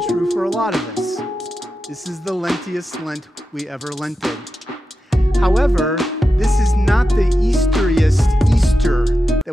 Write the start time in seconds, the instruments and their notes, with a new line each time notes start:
0.08 nylon-string guitar F4, closed hi-hat
0.31 closed hi-hat
0.52 nylon-string guitar D#4, closed hi-hat
0.74 snare, clap, closed hi-hat
0.97 nylon-string guitar F#4, closed hi-hat
1.18 nylon-string guitar G#4
1.40 closed hi-hat, open hi-hat
1.46 closed hi-hat
1.51 closed hi-hat
1.57 closed hi-hat
1.62 closed hi-hat
1.84 closed hi-hat
2.06 closed hi-hat
2.27 closed hi-hat
2.49 snare, clap, closed hi-hat
2.93 closed hi-hat
3.15 closed hi-hat
3.37 closed hi-hat
3.59 closed hi-hat
3.81 closed hi-hat
3.87 closed hi-hat
3.92 closed hi-hat
3.97 closed hi-hat
4.03 open hi-hat
4.24 snare, clap, closed hi-hat
4.47 closed hi-hat
4.54 closed hi-hat
4.61 closed hi-hat
4.91 closed hi-hat
5.12 808-style bass F#1, nylon-string guitar F#4, kick, closed hi-hat
5.34 nylon-string guitar F4, closed hi-hat
5.56 closed hi-hat
5.78 nylon-string guitar D#4, closed hi-hat
5.99 snare, clap, closed hi-hat
6.22 808-style bass F#1, nylon-string guitar F#4, kick
6.44 nylon-string guitar G#4, closed hi-hat
6.55 808-style bass A#1
6.66 closed hi-hat
6.87 808-style bass F#1, nylon-string guitar F#4, kick, closed hi-hat
7.10 nylon-string guitar F4, closed hi-hat
7.32 closed hi-hat
7.53 nylon-string guitar D#4, closed hi-hat
7.74 snare, clap, closed hi-hat
7.97 808-style bass F#2, nylon-string guitar F#4, kick, closed hi-hat
8.19 808-style bass F1, nylon-string guitar G#4, kick
8.41 808-style bass F#2, kick, closed hi-hat, open hi-hat
8.46 closed hi-hat
8.52 808-style bass F#1, kick, closed hi-hat
8.57 closed hi-hat
8.63 808-style bass D#1, nylon-string guitar D#4, kick, closed hi-hat
8.84 nylon-string guitar F4, closed hi-hat
9.07 closed hi-hat
9.28 nylon-string guitar D#4, closed hi-hat